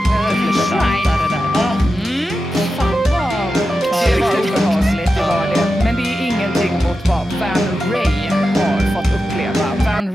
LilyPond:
<<
  \new Staff \with { instrumentName = "Analog synth lead" } { \time 4/4 \key g \minor \tempo 4 = 120 c'''16 d'''4~ d'''16 d'''2 r8 | r4. g'16 c''16 d''16 f''4 d''16 c''8 | g'4 r8 f''8 g''16 d''4~ d''16 f''8~ | f''2~ f''8 r4 f''16 d''16 |
f''16 f''16 d''16 f''16 g''2 r8 g''16 f''16 | }
  \new Staff \with { instrumentName = "Tonewheel organ" } { \time 4/4 \key g \minor r1 | r1 | r1 | r1 |
<g bes d' g'>2.~ <g bes d' g'>8 <a c' f' a'>8 | }
  \new Staff \with { instrumentName = "Distorted electric guitar" } { \clef bass \time 4/4 \key g \minor r8 <g, d g>8 <g, d g>8 r4 <g, d g>8 <g, d g>8 r8 | r8 <f, c f>8 <f, c f>8 r4 <f, c f>8 <f, c f>8 r8 | r8 <g, d g>8 <g, d g>8 r4 <g, d g>8 <g, d g>8 r8 | r8 <f, c f>8 <f, c f>8 r4 <f, c f>8 <f, c f>8 r8 |
r8 <g, d g>8 <g, d g>8 r4 <g, d g>8 <g, d g>8 r8 | }
  \new Staff \with { instrumentName = "Picked electric bass" } { \clef bass \time 4/4 \key g \minor g,8 g,4. g,8 d,8 c,16 r16 f,8~ | f,8 f,4. f,8 c,8 f,8 r8 | g,8 g,4. g,8 d,8 g,16 r16 f,8~ | f,8 f,4. f,8 c,8 d,8 r8 |
g,8 g,4. g,8 d,8 g,16 r16 f,8 | }
  \new DrumStaff \with { instrumentName = "Drums" } \drummode { \time 4/4 <bd cymr>8 cymr8 <cymr sn>8 <bd cymr>8 <bd cymr>8 cymr8 <cymr sn>8 <bd cymr>8 | cymr8 cymr8 <cymr sn>8 <bd cymr>8 <bd cymr>8 cymr8 <cymr sn>8 cymr8 | <bd cymr>8 cymr8 <cymr sn>8 <bd cymr>8 <bd cymr>8 cymr8 <cymr sn>8 <bd cymr>8 | cymr8 cymr8 <cymr sn>8 <bd cymr>8 <bd cymr>8 cymr8 <cymr sn>8 cymr8 |
<bd cymr>8 cymr8 <cymr sn>8 <bd cymr>8 <bd cymr>8 cymr8 <cymr sn>8 <bd cymr>8 | }
>>